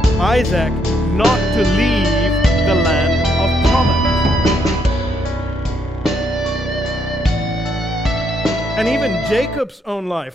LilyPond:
<<
  \new Staff \with { instrumentName = "Lead electric guitar" } { \time 6/8 \key b \minor \tempo 4. = 50 r4. d''4. | e''4 g''8 b''4 r8 | r4. d''4. | fis''4 e''8 e''4 r8 | }
  \new Staff \with { instrumentName = "Felt piano" } { \time 6/8 \key b \minor a'4 a'4 r8 d''8 | b'8 b'4 e''8 d''4 | cis''8 d''4 d''8 cis'''4 | r4 d''4 d''8 e''8 | }
  \new Staff \with { instrumentName = "Ambient pad" } { \time 6/8 \key b \minor <d d' e' fis' a'>2. | <b g'>2. | <b b'>2. | <e' a'>2. | }
  \new Staff \with { instrumentName = "Clean electric guitar" } { \clef bass \time 6/8 \key b \minor d,8 a,8 e8 a8 d'8 a8 | e,8 b,8 g8 b8 e'8 b8 | b,,8 cis'8 b,8 fis8 fis,8 b,8 | a,8 a'8 d'8 e'8 a8 d'8 | }
  \new Staff \with { instrumentName = "Fingered electric bass" } { \clef bass \time 6/8 \key b \minor d,,8 d,,8 d,,8 d,,8 g,,4 | e,,8 e,,8 e,,8 e,,8 cis,,4 | b,,,2. | a,,2. | }
  \new DrumStaff \with { instrumentName = "Drums" } \drummode { \time 6/8 <hh bd>8 hh8 hh8 <hh sn>8 hh8 hh8 | <hh bd>8 hh8 hh8 <bd sn>16 tommh8 toml16 sn16 sn16 | <cymc bd>8 hh8 <hh bd>8 <hh sn>8 hh8 hh8 | <hh bd>8 hh8 <hh bd>8 <hh sn>8 hh8 hh8 | }
>>